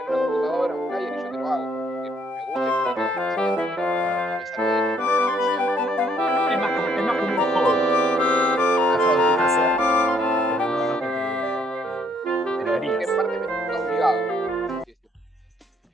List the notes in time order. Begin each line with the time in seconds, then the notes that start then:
Already playing: G5
0.08 E2 C4 C5
0.29 A4
0.48 F2 D4 B4 F5
0.70 A4
0.89 G2 B3 G4 D5
1.11 D4
1.31 C3 C4 E5
2.15 G5
2.55 C3 C4 C5 E5 C6
2.85 B2 B3 B4 B5
2.96 A2 A3 A4 C5 A5
3.16 F2 F3 F4 F5
3.36 G2 G3 G4 E5 G5
3.56 E2 E3 E4 E5
3.77 F2 F3 F4 D5 F5
4.17 C5
4.57 A2 A3 A4 A5
4.97 G2 B3 B4 D6
5.08 D4 D5
5.18 B3 B4
5.27 D4 D5 C6
5.37 B3 B4 B5
5.48 D4 D5
5.58 B3 B4 G5
5.68 D4 D5
5.77 B3 B4 D5 A5
5.88 D4 D5
5.98 B3 B4 F5
6.08 D4 D5
6.17 E2 E4 G4 E5 G5
6.28 C4 E4
6.37 E4 G4
6.47 C4 E4
6.58 E4 G4 C5
6.68 C4 E4
6.77 E4 G4
6.87 C4 E4
6.98 E4 G4 C5
7.08 C4 E4
7.19 E4 G4
7.28 C4 E4
7.37 E2 C4 G4 D5 A#5
7.65 C6
7.91 D6
8.17 C4 G4 C5 E6
8.57 F2 C4 F4 A4 D6
8.78 A#5
8.97 C4 F4 A4 C6
9.17 A#5
9.37 C4 F4 C5 A5
9.78 A2 C4 F4 F5 D6
10.08 C6
10.18 C4 F4 E5 A5
10.59 A#2 D4 G4 D5 G5
10.80 F5
11.00 C3 C4 G4 C5 E5
11.42 D5
11.74 C5
11.84 A#4
12.25 F2 C4 F4
12.45 G4
12.66 A3 F4 D5
12.87 A4
13.06 G2 G3 A4 C5
13.27 A#4
13.46 A2 F3 C5 F5
13.68 A#4
13.87 F3 A4
14.29 A#2 G4
14.48 F4
14.68 C3 E3 C4 E5